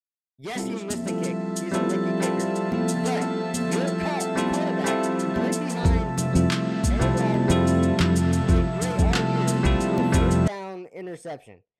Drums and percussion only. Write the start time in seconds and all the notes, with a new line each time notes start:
0.58 shaker
0.90 high conga, shaker
1.08 shaker
1.24 shaker
1.56 shaker
1.73 high conga, shaker
1.90 shaker
2.23 shaker
2.40 shaker
2.56 shaker
2.72 high conga
2.89 shaker
3.06 shaker
3.21 shaker
3.54 high conga, shaker
3.72 shaker
3.88 shaker
4.20 shaker
4.37 high conga, shaker
4.54 shaker
4.87 shaker
5.04 shaker
5.19 shaker
5.36 high conga
5.52 shaker
5.70 shaker
5.85 kick, shaker
6.18 low conga, shaker
6.36 shaker
6.51 clap, shaker
6.84 kick, high conga, shaker
7.01 shaker
7.17 shaker
7.34 high conga
7.50 shaker
7.67 shaker
7.83 shaker
8.00 clap, low conga
8.16 shaker
8.33 shaker
8.49 kick, shaker
8.81 low conga, shaker
8.99 kick, shaker
9.14 clap, shaker
9.47 high conga, shaker
9.65 kick, shaker
9.81 shaker
9.98 high conga
10.14 kick, shaker
10.31 shaker